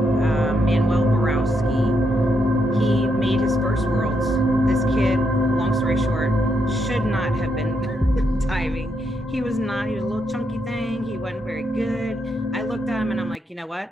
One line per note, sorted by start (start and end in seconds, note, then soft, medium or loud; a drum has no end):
0.00 8.03 A1 medium
0.00 8.02 A2 medium
0.00 8.02 G#3 medium
0.00 13.35 C4 medium
0.00 8.02 F4 medium
0.00 8.01 C5 medium
0.00 13.35 C5 medium
8.01 13.35 A1 medium
8.01 13.35 A2 medium
8.01 13.35 A3 medium
8.01 13.35 C5 medium
8.01 impact medium
11.49 13.35 E4 medium